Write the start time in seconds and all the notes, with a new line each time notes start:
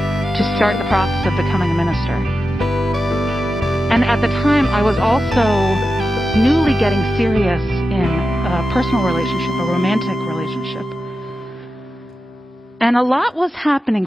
Already playing: G1 G2 D3 G3 B3 D4 G4 B4 E5
0.21 G3 B3 D4 G4 F5
0.40 G3 B3 D4 B4
0.55 G3 B3 D4 G4
0.74 G3 B3 D4 B4
0.89 F1 G3 B3 D4 G4 G5
1.23 G1 G2 D3 G3 B3 D4 G4 B5
1.57 G3 B3 D4 G4
1.91 B1 G3 B3 D4 G4
2.25 F1 G3 B3 D4 G4
2.59 G1 G2 E3 G3 B3 E4 G4 B4
2.93 B3 E4 G4 D5
3.11 G3 B3 E4 A4
3.27 G3 B3 E4 G4
3.61 F1 B3 E4 G4 D5
3.95 G1 G3 B3 E4 G4 D5
4.29 B3 E4 G4
4.63 B1 G3 B3 E4 G4
4.97 F1 G3 B3 E4 G4 B4 E5
5.31 G1 G2 G3 B3 E4 G4 A4 A5
5.64 B3 E4 G4
5.82 G3 B3 E4 B4
5.98 G3 B3 E4 G4 G5
6.17 G3 B3 E4 B4
6.33 F1 B3 E4 G4
6.67 G1 G3 B3 E4 G4 G5
7.01 B3 E4 G4
7.34 B1 G3 B3 E4 G4
7.68 B1 B3 E4 G4
7.99 C3 G3
8.03 C2 C3 G3 B3 E4 E5 C6
8.10 E4 G4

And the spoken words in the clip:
to start the process of becoming a minister. And at the time, I was also newly getting serious in a personal relationship, a romantic relationship. And a lot was happening